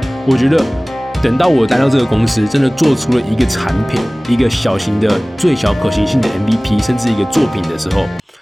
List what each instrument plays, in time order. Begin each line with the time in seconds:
Already playing: picked electric bass C2, clean electric guitar C3 C4, tonewheel organ G4 G5 C6
0.02 trombone C4, kick, ride
0.29 picked electric bass F2, clean electric guitar F3 F4, ride
0.58 trombone D#4, snare, ride
0.73 kick
0.86 picked electric bass C2, clean electric guitar C3 C4, trombone C4, ride
1.14 picked electric bass D#2, clean electric guitar D#3 D#4, kick, ride
1.41 picked electric bass C2, clean electric guitar C3 C4, ride
1.71 picked electric bass G2, clean electric guitar G3 G4, trombone D#4, snare, ride
1.99 picked electric bass D#2, clean electric guitar D#3 D#4, trombone C4, ride
2.14 kick
2.27 picked electric bass C2, clean electric guitar C3 C4, kick, ride
2.55 trombone A#3, ride
2.71 trombone C4
2.83 picked electric bass D#2, clean electric guitar D#3 D#4, trombone G3, snare, ride
3.12 ride
3.40 picked electric bass F2, clean electric guitar F3 F4, kick, ride
3.68 picked electric bass D#2, trombone C3, clean electric guitar D#3 D#4, kick, ride
3.96 snare, ride
4.24 picked electric bass C2, clean electric guitar C3 C4, ride
4.39 kick
4.53 kick, ride
4.69 snare
4.80 picked electric bass F2, clean electric guitar F3 F4, ride
5.09 snare, ride
5.37 picked electric bass C2, clean electric guitar C3 C4, ride
5.65 picked electric bass F2, clean electric guitar F3 F4, trombone D#4, kick, ride
5.94 kick, ride
6.09 snare
6.21 picked electric bass C2, clean electric guitar C3 C4, trombone C4, snare, ride
6.51 trombone C4, ride
6.65 kick
6.78 picked electric bass C2, clean electric guitar C3 C4, trombone C4, kick, ride
7.07 ride
7.34 picked electric bass D#2, clean electric guitar D#3 D#4, snare, ride
7.50 snare
7.64 ride
7.91 picked electric bass F2, clean electric guitar F3 F4, kick, ride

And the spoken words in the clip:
我觉得 等到我来到这个公司，真的做出了一个产品，一个小型的最小可行性的 MVP，甚至一个作品的时候，